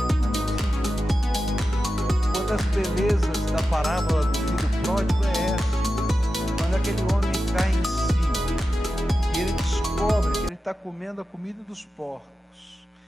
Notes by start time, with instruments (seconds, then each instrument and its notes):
Already playing: analog synth pad D#4, synth bell D#6
0.09 detuned saw bass G#1, analog synth pad G#3 F#4 B4, synth pluck D#4, kick, closed hi-hat, maracas
0.23 synth pluck G#3, closed hi-hat, maracas
0.34 synth pluck D#4, open hi-hat, maracas
0.48 synth pluck G#3, closed hi-hat, maracas
0.59 synth pluck G#3, kick, clap, closed hi-hat, maracas
0.73 synth pluck C#4, closed hi-hat, maracas
0.84 synth pluck G#3, cross-stick, open hi-hat, maracas
0.97 synth pluck G#3, closed hi-hat, maracas
1.09 synth pluck G#3, synth bell G#5, kick, closed hi-hat, maracas
1.23 synth pluck B3, closed hi-hat, maracas
1.34 synth pluck G#3, synth bell G#5, open hi-hat, maracas
1.48 synth pluck G#3, closed hi-hat, maracas
1.59 synth pluck G#3, synth bell B5, kick, clap, closed hi-hat, maracas
1.73 synth pluck B3, cross-stick, closed hi-hat, maracas
1.85 synth pluck G#3, synth bell C#6, open hi-hat, maracas
1.98 synth pluck G#3, cross-stick, closed hi-hat, maracas
2.09 synth pluck F#4, analog synth pad G#4, synth bell D#6, kick, closed hi-hat, maracas
2.22 synth pluck G#3, closed hi-hat, maracas
2.34 synth pluck F#4, open hi-hat, maracas
2.48 synth pluck G#3, closed hi-hat, maracas
2.59 kick, clap, closed hi-hat, maracas
2.73 synth pluck D#4, closed hi-hat, maracas
2.84 synth pluck G#3, open hi-hat, maracas
2.97 synth pluck G#3, closed hi-hat, maracas
3.09 synth pluck G#3, kick, closed hi-hat, maracas
3.23 synth pluck D#4, cross-stick, closed hi-hat, maracas
3.34 synth pluck G#3, cross-stick, open hi-hat, maracas
3.48 synth pluck G#3, closed hi-hat, maracas
3.59 synth pluck G#3, kick, clap, closed hi-hat, maracas
3.72 synth pluck D#4, closed hi-hat, maracas
3.84 synth pluck G#3, synth bell E6, open hi-hat, maracas
3.98 synth pluck G#3, closed hi-hat, maracas
4.09 detuned saw bass A1, analog synth pad A3 B3 C#4, synth pluck E4, kick, closed hi-hat, maracas
4.22 synth pluck A3, closed hi-hat, maracas
4.34 synth pluck E4, open hi-hat, maracas
4.47 synth pluck A3, closed hi-hat, maracas
4.59 synth pluck A3, kick, clap, closed hi-hat, maracas
4.72 synth pluck E4, closed hi-hat, maracas
4.84 synth pluck A3, cross-stick, open hi-hat, maracas
4.97 synth pluck A3, closed hi-hat, maracas
5.09 synth pluck A3, synth bell A5, kick, closed hi-hat, maracas
5.23 synth pluck C#4, closed hi-hat, maracas
5.34 synth pluck A3, synth bell A5, open hi-hat, maracas
5.48 synth pluck A3, closed hi-hat, maracas
5.59 synth pluck A3, synth bell C#6, kick, clap, closed hi-hat, maracas
5.73 synth pluck C#4, cross-stick, closed hi-hat, maracas
5.84 synth pluck A3, synth bell C#6, open hi-hat, maracas
5.97 synth pluck A3, cross-stick, closed hi-hat, maracas
6.09 synth pluck B4, synth bell B5, kick, closed hi-hat, maracas
6.23 synth pluck E4, closed hi-hat, maracas
6.34 synth pluck B4, open hi-hat, maracas
6.48 synth pluck E4, closed hi-hat, maracas
6.59 synth pluck E4, kick, clap, closed hi-hat, maracas
6.72 synth pluck G#4, closed hi-hat, maracas
6.84 synth pluck E4, open hi-hat, maracas
6.98 synth pluck E4, closed hi-hat, maracas
7.09 synth pluck E4, kick, closed hi-hat, maracas
7.22 synth pluck E4, cross-stick, closed hi-hat, maracas
7.34 synth pluck E4, cross-stick, open hi-hat, maracas
7.47 synth pluck E4, closed hi-hat, maracas
7.59 synth pluck E4, kick, clap, closed hi-hat, maracas
7.73 synth pluck E4, closed hi-hat, maracas
7.84 synth pluck E4, synth bell D#6, open hi-hat, maracas
7.98 synth pluck E4, closed hi-hat, maracas
8.09 detuned saw bass E1, analog synth pad E3 D#4 G#4, synth pluck B4, kick, closed hi-hat, maracas
8.22 synth pluck E4, closed hi-hat, maracas
8.34 synth pluck B4, open hi-hat, maracas
8.48 synth pluck E4, closed hi-hat, maracas
8.59 synth pluck E4, kick, clap, closed hi-hat, maracas
8.72 synth pluck G#4, closed hi-hat, maracas
8.84 synth pluck E4, cross-stick, open hi-hat, maracas
8.97 synth pluck E4, closed hi-hat, maracas
9.09 synth pluck E4, synth bell G#5, kick, closed hi-hat, maracas
9.22 synth pluck G#4, closed hi-hat, maracas
9.34 synth pluck E4, synth bell G#5, open hi-hat, maracas
9.48 synth pluck E4, closed hi-hat, maracas
9.59 synth pluck E4, synth bell B5, kick, clap, closed hi-hat, maracas
9.73 synth pluck G#4, cross-stick, closed hi-hat, maracas
9.84 synth pluck E4, synth bell C#6, open hi-hat, maracas
9.98 synth pluck E4, cross-stick, closed hi-hat, maracas
10.09 analog synth pad C#4, synth pluck G#4, synth bell D#6, kick, closed hi-hat, maracas
10.22 synth pluck B3, closed hi-hat, maracas
10.34 synth pluck G#4, open hi-hat, maracas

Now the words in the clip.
na nossa vida. Uma das belezas da parábola do filho pródigo é essa. Quando aquele homem cai em si e ele descobre que ele está comendo a comida dos porcos.